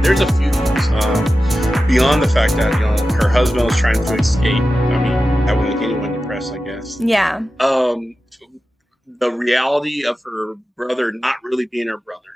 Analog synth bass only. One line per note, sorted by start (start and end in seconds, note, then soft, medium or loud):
0.04 0.12 B1 medium
0.17 0.24 B1 medium
0.53 0.61 A1 medium
0.66 0.73 A1 medium
0.90 0.97 A1 medium
1.14 1.22 A2 medium
1.51 1.58 A1 medium
1.63 1.70 A1 medium
1.99 2.07 A1 medium
2.12 2.19 A1 medium
2.48 2.56 A1 medium
2.61 2.68 A1 medium
2.85 2.92 A1 medium
3.09 3.17 A2 medium
3.46 3.53 A1 medium
3.58 3.65 A1 medium
3.94 4.02 A1 medium
4.07 4.14 A2 medium
4.19 5.61 B1 medium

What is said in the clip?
There's a few things um, beyond the fact that you know her husband was trying to escape. I mean, I would make anyone depressed, I guess. Yeah. Um, the reality of her brother not really being her brother.